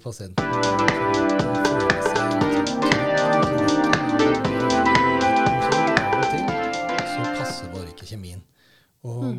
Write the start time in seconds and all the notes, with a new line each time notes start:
0.38 E1 G3 D4 E4 G4 B4 D5, kick, closed hi-hat
0.51 D5, closed hi-hat
0.63 B1, snare, closed hi-hat, open hi-hat
0.78 D4 E4 G4 B4, closed hi-hat
0.88 D4 E4 G4 B4, finger snap, kick, snare, closed hi-hat
1.03 G5
1.14 closed hi-hat, open hi-hat
1.29 B5, closed hi-hat
1.39 A1, kick, closed hi-hat
1.54 closed hi-hat
1.65 B1, cross-stick, closed hi-hat, open hi-hat
1.80 snare, closed hi-hat
1.90 finger snap, kick, snare, closed hi-hat
2.06 cross-stick, closed hi-hat
2.15 E1, cross-stick, snare, closed hi-hat, open hi-hat
2.31 closed hi-hat
2.41 C2 D#3 A#3 C4 D4 D#4 G4 A#4, kick, closed hi-hat
2.57 closed hi-hat
2.67 G1, closed hi-hat, open hi-hat
2.71 C4
2.82 D4 D#4 G4 C5, closed hi-hat
2.92 D4 D#4 G4 D5, finger snap, kick, snare, closed hi-hat
3.17 closed hi-hat, open hi-hat
3.33 A#5, closed hi-hat
3.42 F2, kick, closed hi-hat
3.58 closed hi-hat
3.68 G1, closed hi-hat, open hi-hat
3.84 closed hi-hat
3.93 finger snap, kick, snare, closed hi-hat
4.09 closed hi-hat
4.19 C2 D4 D#4 G4 A4, snare, closed hi-hat, open hi-hat
4.35 closed hi-hat
4.44 A1 A3 C4 E4 G4 B4, kick, closed hi-hat
4.60 closed hi-hat
4.70 E2, snare, closed hi-hat, open hi-hat
4.85 C4 E4 G4 B4 B5, closed hi-hat
4.95 C4 E4 G4 B4, finger snap, kick, snare, closed hi-hat
5.21 G5, closed hi-hat, open hi-hat
5.26 A5
5.36 closed hi-hat
5.46 D2, kick, closed hi-hat
5.62 closed hi-hat
5.72 E1 G5, cross-stick, closed hi-hat, open hi-hat
5.87 E5, snare, closed hi-hat
5.97 G5, finger snap, kick, snare, closed hi-hat
6.13 cross-stick, closed hi-hat
6.23 D2 F3 C4 D4 D5, cross-stick, snare, closed hi-hat, open hi-hat
6.38 closed hi-hat
6.48 D2 C4 E4 F4 A4 F5, kick, closed hi-hat
6.63 closed hi-hat
6.73 A1, closed hi-hat, open hi-hat
6.89 C4 E4 F4 B4, closed hi-hat
6.98 C4 D4 F4 C5, finger snap, kick, snare, closed hi-hat
7.24 closed hi-hat, open hi-hat
7.40 closed hi-hat
7.50 G2, kick, closed hi-hat
7.65 closed hi-hat
7.75 A1 C4 D4 F4 A4, closed hi-hat, open hi-hat
7.90 F2, closed hi-hat
8.00 finger snap, kick, snare, closed hi-hat
8.16 closed hi-hat
8.26 D2 C4 E4 F4 A4, snare, closed hi-hat, open hi-hat
8.41 closed hi-hat